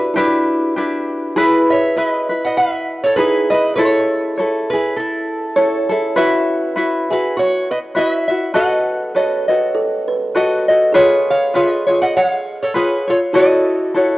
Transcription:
0.00 0.15 D4 soft
0.00 0.16 E4 soft
0.00 0.17 F#4 medium
0.00 0.16 B4 medium
0.14 0.76 D4 medium
0.14 1.05 E4 medium
0.14 0.77 E4 medium
0.14 0.75 G4 loud
0.14 0.78 B4 loud
0.76 1.36 D4 medium
0.76 1.36 E4 medium
0.76 1.36 G4 medium
0.76 1.38 B4 medium
1.36 3.22 E4 medium
1.36 1.97 E4 loud
1.36 1.96 G#4 medium
1.36 1.97 B4 loud
1.70 1.95 C#5 medium
1.70 1.97 E5 loud
1.96 2.30 E4 medium
1.96 2.30 G#4 medium
1.96 2.28 B4 medium
1.96 2.41 B4 medium
1.96 2.09 E5 loud
2.09 2.45 D#5 loud
2.29 3.17 E4 medium
2.29 3.16 B4 soft
2.45 2.57 D#5 medium
2.45 2.57 F#5 medium
2.57 3.01 B4 medium
2.57 3.05 E5 loud
3.04 3.17 A4 medium
3.04 3.16 C#5 loud
3.16 3.50 D#4 medium
3.16 3.51 E4 medium
3.16 3.78 G#4 loud
3.16 3.50 G#4 medium
3.16 3.49 G#4 medium
3.16 3.51 B4 loud
3.16 3.49 B4 medium
3.50 3.77 D#4 soft
3.50 3.77 E4 soft
3.50 3.76 B4 medium
3.50 3.75 D#5 loud
3.54 3.76 B4 medium
3.76 4.39 E4 medium
3.76 5.52 A4 loud
3.76 4.67 A4 medium
3.76 4.37 A4 medium
3.76 4.45 C#5 medium
3.76 4.36 C#5 medium
4.37 4.71 E4 medium
4.37 4.71 A4 medium
4.37 4.70 C#5 soft
4.45 4.70 B4 medium
4.70 5.57 E4 soft
4.70 4.96 G#4 medium
4.70 4.97 B4 medium
4.96 5.87 E4 medium
4.96 5.86 A4 medium
5.56 5.90 E4 medium
5.56 5.88 A4 medium
5.56 6.18 C#5 loud
5.56 5.90 C#5 medium
5.89 6.16 E4 medium
5.89 6.16 G#4 medium
5.89 6.16 A4 medium
6.16 6.76 E4 loud
6.16 6.76 F#4 medium
6.16 8.63 B4 loud
6.16 6.75 B4 medium
6.16 6.77 E5 loud
6.76 7.10 E4 medium
6.76 7.10 F#4 medium
6.76 7.09 B4 medium
6.76 7.10 E5 medium
7.10 7.95 E4 medium
7.10 7.95 F#4 soft
7.10 7.34 G#4 medium
7.10 7.38 B4 medium
7.37 7.68 F#4 medium
7.37 7.71 C#5 medium
7.71 7.78 B4 medium
7.71 7.78 D#5 medium
7.95 8.28 E4 medium
7.95 8.29 F#4 medium
7.95 8.29 B4 medium
7.95 8.52 B4 medium
7.95 8.27 E5 medium
7.95 8.56 E5 loud
8.28 8.53 E4 medium
8.28 8.53 F#4 soft
8.28 8.54 E5 medium
8.54 9.14 F#4 medium
8.54 9.15 A4 medium
8.54 9.17 A4 loud
8.54 9.14 B4 medium
8.54 9.15 D#5 medium
8.54 9.72 D#5 medium
8.54 9.71 F#5 loud
9.15 9.48 F#4 medium
9.15 9.47 A4 soft
9.15 9.49 B4 soft
9.15 9.50 C#5 loud
9.15 9.47 D#5 medium
9.48 10.34 F#4 medium
9.48 10.34 A4 soft
9.48 9.76 B4 medium
9.48 10.34 D#5 medium
9.75 10.06 A4 loud
10.08 10.20 B4 medium
10.35 10.68 F#4 medium
10.35 10.67 A4 medium
10.35 10.97 A4 medium
10.35 10.68 B4 medium
10.35 10.67 D#5 medium
10.68 10.94 F#4 soft
10.68 10.94 A4 medium
10.68 10.94 D#5 medium
10.92 11.54 F4 loud
10.92 13.40 G#4 medium
10.92 11.54 G#4 loud
10.92 11.53 B4 medium
10.92 11.56 C#5 loud
11.30 11.54 C#5 medium
11.30 11.56 F5 medium
11.54 11.87 F4 medium
11.54 11.87 G#4 medium
11.54 11.88 B4 medium
11.54 11.98 B4 medium
11.54 11.86 C#5 medium
11.54 12.02 D#5 medium
11.87 12.74 F4 soft
11.87 12.74 G#4 soft
11.87 12.76 C#5 medium
12.02 12.14 D#5 medium
12.02 12.15 F#5 medium
12.17 12.59 C#5 medium
12.17 12.28 F#5 loud
12.28 12.63 F5 loud
12.63 12.75 A4 medium
12.63 12.75 C#5 medium
12.74 13.08 F4 medium
12.74 13.09 G#4 medium
12.74 13.07 G#4 medium
12.74 13.07 B4 medium
12.74 13.09 B4 loud
12.74 13.07 C#5 medium
13.08 13.34 F4 soft
13.08 13.17 A4 medium
13.08 13.34 C#5 medium
13.08 13.17 C#5 medium
13.33 13.94 E4 medium
13.33 14.17 F#4 medium
13.33 13.95 F#4 medium
13.33 13.94 A4 medium
13.33 14.17 A4 medium
13.33 13.95 C#5 medium
13.38 14.17 D#5 medium
13.94 14.17 E4 medium
13.94 14.17 F#4 medium
13.94 14.17 A4 medium
13.94 14.17 C#5 medium

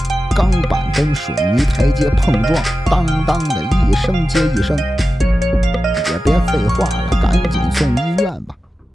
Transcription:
0.00 0.28 F1 loud
0.00 5.16 F4 medium
0.00 5.16 G#4 medium
0.00 5.16 C5 medium
0.00 5.16 G5 medium
0.05 closed hi-hat medium
0.10 0.27 G5 loud
0.10 closed hi-hat medium
0.31 0.42 F1 loud
0.31 0.48 F5 medium
0.31 0.51 D#6 medium
0.31 kick loud
0.31 closed hi-hat medium
0.42 0.86 F1 loud
0.42 kick loud
0.52 0.70 G#5 medium
0.52 closed hi-hat medium
0.64 cross-stick loud
0.74 1.14 G5 medium
0.85 1.15 G1 loud
0.95 clap loud
0.95 closed hi-hat medium
1.16 1.33 F5 medium
1.16 closed hi-hat medium
1.37 1.55 D#5 medium
1.37 closed hi-hat medium
1.59 1.79 F1 loud
1.59 kick medium
1.59 clap loud
1.59 closed hi-hat medium
1.59 open hi-hat medium
1.64 closed hi-hat medium
1.70 closed hi-hat medium
1.75 closed hi-hat medium
1.80 2.11 F1 loud
1.80 1.97 C5 medium
1.80 kick loud
1.80 closed hi-hat medium
2.01 2.18 C5 medium
2.01 closed hi-hat medium
2.13 2.83 F1 loud
2.13 kick loud
2.23 2.40 F5 loud
2.23 closed hi-hat medium
2.34 cross-stick loud
2.44 2.84 D#5 medium
2.44 2.64 F6 medium
2.55 clap medium
2.65 2.85 D#6 medium
2.65 clap loud
2.65 closed hi-hat medium
2.86 3.38 F1 loud
2.86 3.04 F5 medium
2.86 3.07 C#6 medium
2.86 kick loud
2.86 closed hi-hat medium
3.08 3.25 G5 medium
3.08 3.28 F6 medium
3.08 closed hi-hat medium
3.29 3.49 C6 medium
3.29 closed hi-hat medium
3.35 closed hi-hat medium
3.40 closed hi-hat medium
3.45 closed hi-hat medium
3.50 3.67 G5 loud
3.50 closed hi-hat medium
3.71 3.82 F1 loud
3.71 3.89 F5 medium
3.71 3.92 D#6 medium
3.71 kick loud
3.71 closed hi-hat medium
3.83 4.58 F1 loud
3.83 kick loud
3.93 4.10 G#5 medium
3.93 closed hi-hat medium
4.04 cross-stick loud
4.14 4.31 F5 medium
4.35 4.75 C5 medium
4.35 4.56 F6 medium
4.35 clap loud
4.35 closed hi-hat medium
4.56 4.97 C2 loud
4.56 4.77 G6 medium
4.56 closed hi-hat medium
4.78 4.95 D#5 medium
4.78 closed hi-hat medium
4.99 5.20 F1 loud
4.99 5.16 F5 medium
4.99 kick medium
4.99 clap loud
4.99 open hi-hat medium
5.20 5.52 A#1 loud
5.20 8.29 G#4 medium
5.20 8.29 A#4 medium
5.20 8.29 C#5 medium
5.20 5.38 C#5 medium
5.20 kick loud
5.20 closed hi-hat medium
5.42 5.59 C#5 medium
5.42 closed hi-hat medium
5.53 5.94 A#1 loud
5.53 kick loud
5.63 5.80 F5 loud
5.63 closed hi-hat medium
5.74 cross-stick loud
5.84 6.24 D#5 loud
5.84 6.05 F6 medium
5.95 clap medium
6.05 6.26 D#6 medium
6.05 clap loud
6.05 closed hi-hat medium
6.27 7.09 A#1 loud
6.27 6.44 F5 medium
6.27 6.47 C#6 medium
6.27 kick loud
6.27 closed hi-hat medium
6.48 6.65 G5 loud
6.48 6.68 F6 medium
6.48 closed hi-hat medium
6.69 6.90 C#6 medium
6.69 closed hi-hat medium
6.75 closed hi-hat medium
6.81 closed hi-hat medium
6.86 closed hi-hat medium
6.91 7.08 G5 loud
6.91 closed hi-hat medium
7.12 7.23 A#1 loud
7.12 7.29 F5 medium
7.12 7.32 D#6 medium
7.12 kick loud
7.12 closed hi-hat medium
7.23 7.67 A#1 loud
7.23 kick loud
7.33 7.50 G#5 medium
7.33 closed hi-hat medium
7.45 cross-stick loud
7.54 7.94 G5 medium
7.66 7.96 C2 loud
7.76 clap loud
7.76 closed hi-hat medium
7.97 8.14 F5 medium
7.97 closed hi-hat medium
8.18 8.29 C#5 medium
8.18 closed hi-hat medium

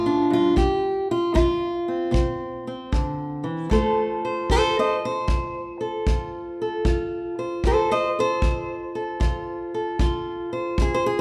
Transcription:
0.00 0.30 A2 medium
0.00 0.31 F4 loud
0.06 0.57 D4 medium
0.30 0.56 G2 medium
0.30 0.57 F4 medium
0.56 1.30 F2 medium
0.56 1.09 G4 medium
0.56 kick medium
1.11 1.34 F4 medium
1.34 2.08 F2 medium
1.34 2.13 F4 medium
1.34 kick medium
1.88 2.11 C4 soft
2.11 2.86 C3 medium
2.11 2.66 C4 soft
2.11 kick medium
2.67 3.68 C4 soft
2.92 3.45 D3 medium
2.92 kick medium
3.44 3.70 E3 medium
3.70 4.44 F2 medium
3.70 7.21 A3 medium
3.70 6.08 F4 soft
3.70 4.51 A4 soft
3.70 4.24 C5 medium
3.70 kick medium
4.25 4.51 C5 soft
4.50 5.24 F2 medium
4.50 4.76 A4 medium
4.50 4.77 C5 medium
4.50 kick medium
4.79 4.95 C5 medium
4.79 5.04 D#5 medium
5.05 6.61 C5 medium
5.28 6.01 F2 medium
5.28 kick medium
5.81 6.61 A4 soft
6.07 6.80 F2 medium
6.07 6.85 F4 soft
6.07 kick medium
6.62 7.66 A4 soft
6.85 7.58 F2 medium
6.85 9.20 F4 soft
6.85 kick medium
7.39 7.67 C5 soft
7.64 8.37 F2 medium
7.64 7.91 A4 medium
7.64 7.90 C5 medium
7.64 kick medium
7.91 8.08 C5 medium
7.91 8.17 D#5 medium
8.19 8.95 A4 soft
8.19 9.75 C5 medium
8.42 9.15 F2 medium
8.42 kick medium
8.95 9.74 A4 soft
9.20 9.94 F2 medium
9.20 10.00 F4 soft
9.20 kick medium
9.74 10.81 A4 soft
9.99 10.73 F2 medium
9.99 11.20 F4 medium
9.99 kick medium
10.53 10.94 C5 soft
10.78 11.20 F2 medium
10.78 10.97 G#4 medium
10.78 kick medium
10.94 11.03 C5 medium
11.06 11.20 G#4 medium

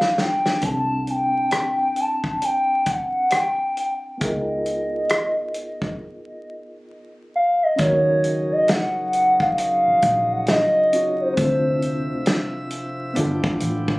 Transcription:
0.00 0.59 G1 medium
0.00 0.58 B3 medium
0.00 0.59 D4 medium
0.00 0.60 F4 medium
0.00 0.60 G4 medium
0.00 0.65 A4 medium
0.00 0.21 F5 loud
0.00 snare medium
0.18 0.65 G5 medium
0.18 snare medium
0.46 snare medium
0.61 4.17 C2 medium
0.61 4.16 C4 medium
0.61 4.17 D4 soft
0.61 4.17 E4 soft
0.61 1.12 A5 loud
0.61 kick medium
0.61 closed hi-hat medium
0.66 4.18 G4 soft
0.66 4.19 A4 medium
1.07 2.02 G5 loud
1.07 closed hi-hat soft
1.51 cross-stick medium
1.51 closed hi-hat medium
1.96 closed hi-hat soft
2.00 2.43 A5 loud
2.24 kick medium
2.42 2.91 G5 loud
2.42 closed hi-hat medium
2.86 3.35 F#5 medium
2.86 kick medium
2.86 closed hi-hat medium
3.30 3.77 G5 loud
3.30 cross-stick medium
3.30 closed hi-hat medium
3.77 3.94 G5 medium
3.77 closed hi-hat medium
4.18 7.73 B3 soft
4.18 7.74 D#4 soft
4.18 4.29 E4 soft
4.18 kick medium
4.18 closed hi-hat medium
4.22 7.76 C#2 medium
4.22 7.76 G#4 soft
4.22 7.77 A#4 medium
4.22 5.98 D#5 medium
4.28 7.78 F4 soft
4.66 closed hi-hat soft
5.09 cross-stick loud
5.09 closed hi-hat medium
5.54 closed hi-hat soft
5.82 kick medium
7.36 7.64 F5 medium
7.63 7.81 D#5 medium
7.76 8.51 D#2 medium
7.76 11.33 C#3 medium
7.76 11.33 F#3 medium
7.76 10.87 C#4 medium
7.76 11.33 D#4 medium
7.76 10.88 D#4 medium
7.76 8.53 C#5 medium
7.76 kick loud
7.76 closed hi-hat medium
7.82 10.90 F#4 medium
7.82 10.90 A#4 medium
8.24 closed hi-hat soft
8.52 8.71 D#5 loud
8.68 9.42 F#5 loud
8.68 snare loud
8.68 closed hi-hat medium
9.13 closed hi-hat medium
9.40 9.58 F5 loud
9.40 kick medium
9.58 10.33 F5 loud
9.58 closed hi-hat medium
9.88 muted fingered electric bass stroke soft
10.02 10.62 A#1 medium
10.02 kick medium
10.02 closed hi-hat medium
10.31 10.48 F#5 loud
10.47 11.22 D#5 loud
10.47 snare loud
10.47 closed hi-hat medium
10.92 11.37 C#4 soft
10.92 11.38 D#4 soft
10.92 11.38 F4 soft
10.92 11.39 F#4 soft
10.92 11.39 C#5 medium
10.92 closed hi-hat medium
11.21 12.55 C5 medium
11.34 12.10 D2 loud
11.34 13.15 C3 medium
11.34 13.14 F3 medium
11.34 13.11 C4 medium
11.34 13.12 D4 medium
11.34 13.13 E4 medium
11.34 13.15 E5 medium
11.34 kick loud
11.34 closed hi-hat medium
11.40 13.14 F4 medium
11.40 13.15 A4 medium
11.82 closed hi-hat soft
12.26 snare loud
12.26 closed hi-hat medium
12.70 closed hi-hat medium
13.14 13.39 G1 medium
13.14 13.99 F3 medium
13.14 13.99 A3 medium
13.14 13.99 B3 medium
13.14 13.99 D4 medium
13.14 13.99 E4 medium
13.14 13.99 G4 medium
13.14 closed hi-hat medium
13.19 13.99 F4 medium
13.19 13.99 A4 medium
13.44 muted fingered electric bass stroke soft
13.44 kick loud
13.60 13.99 A1 medium
13.60 closed hi-hat medium
13.88 kick medium

